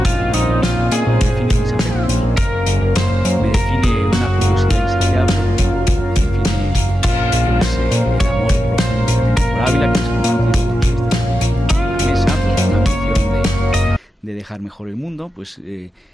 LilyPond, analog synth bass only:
\new Staff \with { instrumentName = "Analog synth bass" } { \clef bass \time 4/4 \key bes \minor \tempo 4 = 103 bes,,16 bes,,16 bes,,16 bes,,16 bes,,16 bes,,16 bes,16 bes,,16 bes,,16 bes,,16 bes,,16 bes,,16 bes,,16 bes,,16 bes,,16 bes,,16 | ges,,16 ges,,16 ges,,16 ges,,16 ges,,16 ges,,16 ges,16 ges,,16 ges,,16 ges,,16 ges,,16 ges,,16 ges,,16 ges,,16 ges,,16 ges,,16 | ges,,16 ges,,16 ges,,16 ges,,16 ges,,16 ges,,16 ges,16 ges,,16 des,16 ges,16 des,16 ges,,16 ges,,16 ges,,16 ges,,16 ges,,16 | bes,,16 bes,,16 bes,,16 bes,,16 bes,,16 bes,,16 bes,16 bes,,16 bes,,16 bes,,16 bes,,16 bes,,16 bes,,16 bes,,16 bes,,16 bes,,16 |
bes,,16 bes,,16 bes,,16 bes,,16 bes,,16 bes,,16 bes,16 bes,,16 bes,,16 bes,,16 bes,,16 bes,,16 bes,,16 bes,,16 bes,,16 bes,,16 | ges,,16 ges,,16 ges,,16 ges,,16 ges,,16 ges,,16 ges,16 ges,,16 ges,,16 ges,,16 ges,,16 ges,,16 ges,,16 ges,,16 ges,,16 ges,,16 | }